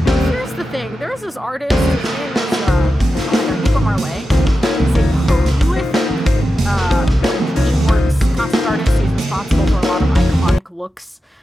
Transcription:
0.05 D#2 G3 C4 C#4 G4 C5, kick, snare, crash
1.70 D#2 C#3 F3 G3 C4 C#4 G4 C5, kick, snare, crash
2.04 snare
2.36 snare
2.52 snare
2.67 C#2 C#3 D#4 F4 C5, kick, closed hi-hat, muted conga, low conga
2.85 muted conga
3.00 F3 C4, muted clean electric guitar stroke, kick, closed hi-hat, high conga
3.15 D#4 F4 C5, muted fingered electric bass stroke, snare, closed hi-hat
3.31 D#4 F4 C5, snare, closed hi-hat, muted conga, high conga
3.49 D#3 F3 C4, muted clean electric guitar stroke, muted fingered electric bass stroke, muted conga
3.64 G#1 C#3 D#4 F4 C5, kick, snare, closed hi-hat
3.82 D#3 F3 C4, muted clean electric guitar stroke
3.98 C#3, closed hi-hat, muted conga, high conga
4.15 muted clean electric guitar stroke, muted fingered electric bass stroke
4.30 C#2 D#3 F3 C4 D#4 F4 C5, kick, snare, closed hi-hat, high conga
4.47 F3 C4, muted clean electric guitar stroke, kick, snare
4.63 D#4 F4 C#5, snare, closed hi-hat, muted conga
4.79 C2 D#3 F3 C4, muted clean electric guitar stroke, muted conga, high conga
4.95 D#2 C#3 D#4 F4 C#5, kick, open hi-hat, low conga
5.11 D2 D#3 F3 C4
5.28 C#2 C#3 D#4 F4 C5, kick, closed hi-hat, low conga
5.46 snare, closed hi-hat, muted conga
5.61 F3 C4, muted clean electric guitar stroke, kick, closed hi-hat, high conga
5.76 D#4 F4 C5, muted fingered electric bass stroke
5.93 D#4 F4 C5, snare, closed hi-hat, high conga
6.09 D#3 F3 C4, muted clean electric guitar stroke, muted fingered electric bass stroke
6.25 G#1 C#3 D#4 F4 C5, kick, closed hi-hat
6.42 D#3 F3 C4, muted clean electric guitar stroke
6.58 F1 C#3, closed hi-hat, high conga
6.74 muted clean electric guitar stroke, snare
6.90 D#3 F3 C4 D#4 F4 C5, kick, closed hi-hat, high conga
7.06 C2 F3 C4, muted clean electric guitar stroke, kick, snare
7.22 D#4 F4 C#5, snare, closed hi-hat, muted conga
7.40 D#3 F3 C4, muted clean electric guitar stroke, high conga
7.55 C2 C#3 D#4 F4 C#5, open hi-hat, low conga
7.73 D2 D#3 F3 C4
7.88 C#2 C#3 D#4 F4 C5, kick, closed hi-hat, muted conga, low conga
8.06 muted conga
8.21 F3 C4, muted clean electric guitar stroke, kick, closed hi-hat, high conga
8.37 D#4 F4 C5, muted fingered electric bass stroke, closed hi-hat
8.53 D#4 F4 C5, snare, closed hi-hat, high conga
8.70 D#3 F3 C4, muted fingered electric bass stroke, muted clean electric guitar stroke, muted conga
8.86 G#1 C#3 D#4 F4 C5, kick, snare, closed hi-hat
9.02 D#3 F3 C4, muted clean electric guitar stroke
9.18 C#3, muted clean electric guitar stroke, closed hi-hat, muted conga, high conga
9.35 muted fingered electric bass stroke, muted clean electric guitar stroke, muted conga
9.51 D#2 D#3 F3 C4 D#4 F4 C5, kick, snare, closed hi-hat, high conga
9.67 F3 C4, muted clean electric guitar stroke, kick, snare
9.83 D#4 F4 C#5, snare, closed hi-hat, muted conga
10.00 C#2 D#3 F3 C4, muted clean electric guitar stroke, muted conga, high conga
10.15 F2 C#3 D#4 F4 C#5, kick, snare, open hi-hat, low conga
10.32 E2 D#3 F3 C4, muted clean electric guitar stroke
10.47 D#2 D#3 F4 G4 C#5, kick, closed hi-hat
10.51 muted conga, low conga

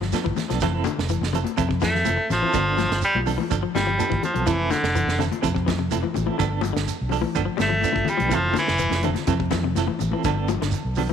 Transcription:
Already playing: G1
0.01 F3, snare
0.12 F3 B3 D4 A4, snare, closed hi-hat, high conga, shekere
0.24 G1 E3, muted clean electric guitar stroke, kick, high conga
0.36 muted fingered electric bass stroke, muted clean electric guitar stroke, snare, closed hi-hat, high conga, low conga, shekere
0.49 B1 F3 B3 D4 A4, snare, closed hi-hat
0.60 F1 E3 C4 E4 A4, kick, snare, closed hi-hat, shekere
0.74 C4 E4 A4
0.84 D3, muted clean electric guitar stroke, closed hi-hat, high conga, shekere
0.98 F1, muted clean electric guitar stroke, snare
1.09 E3, muted clean electric guitar stroke, closed hi-hat, shekere
1.21 F1, snare, high conga
1.33 E3 C4 E4 A4, muted clean electric guitar stroke, closed hi-hat, low conga, shekere
1.44 muted clean electric guitar stroke, closed hi-hat, high conga
1.57 F2 C3 E3 C4 E4 A4, kick, closed hi-hat, shekere
1.69 C3, muted clean electric guitar stroke, kick
1.80 E3 A3, muted clean electric guitar stroke, kick, snare, closed hi-hat, high conga, shekere
1.94 snare, low conga
2.05 F1 E3 C4 E4 A4, closed hi-hat, high conga, shekere
2.17 muted clean electric guitar stroke
2.30 A1 F3, muted clean electric guitar stroke, snare, closed hi-hat, low conga, shekere
2.42 E3 C4 E4 A4, muted fingered electric bass stroke
2.53 G1 D3 F3 B3 D4 A4, kick, closed hi-hat, shekere
2.67 B3 D4 A4
2.78 F3, muted clean electric guitar stroke, snare, closed hi-hat, high conga, shekere
2.90 G1, muted clean electric guitar stroke, snare, closed hi-hat
3.02 G3, muted clean electric guitar stroke, closed hi-hat, shekere
3.15 B1, high conga
3.26 F3 B3 D4 A4, open hi-hat, low conga, shekere
3.38 E3, muted clean electric guitar stroke, high conga
3.50 G1 F3 D4 A4, muted clean electric guitar stroke, kick, closed hi-hat, shekere
3.62 F3, muted clean electric guitar stroke
3.75 G1 G3, muted clean electric guitar stroke, snare, closed hi-hat, high conga, shekere
3.87 F3, low conga
3.98 F3 B3 D4 A4, closed hi-hat, high conga, shekere
4.10 G1 E3, muted clean electric guitar stroke, kick, high conga
4.23 F3, muted clean electric guitar stroke, muted fingered electric bass stroke, closed hi-hat, low conga, shekere
4.34 B1 F3 B3 A4, closed hi-hat
4.46 F1 E3 C4 E4 A4, kick, closed hi-hat, shekere
4.58 C4 E4 A4
4.70 D3, muted clean electric guitar stroke, snare, closed hi-hat, high conga, shekere
4.82 F1, muted clean electric guitar stroke, snare
4.95 E3, muted clean electric guitar stroke, closed hi-hat, shekere
5.07 F1, snare
5.19 D3 E3 C4 E4 A4, snare, closed hi-hat, low conga, shekere
5.31 muted clean electric guitar stroke, closed hi-hat, high conga
5.42 F2 C3 E3 C4 E4 A4, kick, closed hi-hat, shekere
5.55 C3, muted clean electric guitar stroke, kick
5.66 E3, muted clean electric guitar stroke, kick, snare, closed hi-hat, high conga, shekere
5.79 C3
5.91 F1 E3 C4 E4 A4, closed hi-hat, high conga, shekere
6.03 E3, muted clean electric guitar stroke, high conga
6.14 A1, muted clean electric guitar stroke, closed hi-hat, high conga, low conga, shekere
6.26 E3 C4 E4 A4, muted fingered electric bass stroke, high conga
6.38 G1 D3 F3 B3 D4 A4, kick, closed hi-hat, shekere
6.50 B3 D4 A4
6.61 F3, muted clean electric guitar stroke, closed hi-hat, high conga, shekere
6.73 G1 D3, muted clean electric guitar stroke, snare, closed hi-hat
6.88 muted clean electric guitar stroke, closed hi-hat, shekere
7.01 B1
7.09 F3 D4 A4, open hi-hat, low conga, shekere
7.21 E3, muted clean electric guitar stroke, high conga
7.35 G1 F3 B3 D4 A4, kick, closed hi-hat, shekere
7.45 F3, muted clean electric guitar stroke
7.57 G1 G3, muted clean electric guitar stroke, snare, closed hi-hat, high conga, shekere
7.62 A3
7.69 F3, low conga
7.81 F3 B3 D4 A4, closed hi-hat, high conga, shekere
7.93 G1 D3, muted clean electric guitar stroke, kick, high conga
8.05 muted fingered electric bass stroke, muted clean electric guitar stroke, closed hi-hat, high conga, low conga, shekere
8.09 G3
8.17 B1 F3 B3 D4, closed hi-hat, high conga
8.29 F1 E3 C4 E4 A4, kick, closed hi-hat, shekere
8.35 F3
8.44 C4 E4 A4
8.54 D3, muted clean electric guitar stroke, snare, closed hi-hat, high conga, shekere
8.59 E3
8.68 F1, muted clean electric guitar stroke, snare
8.78 E3, muted clean electric guitar stroke, closed hi-hat, shekere
8.90 F1, snare, high conga
9.03 D3 E3 C4 E4 A4, closed hi-hat, low conga, shekere
9.14 muted clean electric guitar stroke, snare, closed hi-hat, high conga
9.27 F2 C3 E3 C4 E4 A4, kick, closed hi-hat, shekere
9.40 C3, muted clean electric guitar stroke, kick
9.51 E3, muted clean electric guitar stroke, kick, snare, closed hi-hat, high conga, shekere
9.63 C3, low conga
9.75 F1 E3 C4 E4 A4, snare, closed hi-hat, high conga, shekere
9.87 E3, muted clean electric guitar stroke, high conga
9.99 A1, muted clean electric guitar stroke, closed hi-hat, low conga, shekere
10.11 E3 C4 E4 A4, muted fingered electric bass stroke, high conga
10.24 G1 D3 F3 B3 D4 A4, kick, closed hi-hat, shekere
10.37 B3 D4 A4
10.48 F3, muted clean electric guitar stroke, closed hi-hat, high conga, shekere
10.62 G1 D3, muted clean electric guitar stroke, snare, closed hi-hat
10.71 muted clean electric guitar stroke, closed hi-hat, shekere
10.85 B1
10.95 F3 B3 D4 A4, open hi-hat, low conga, shekere
11.09 E3

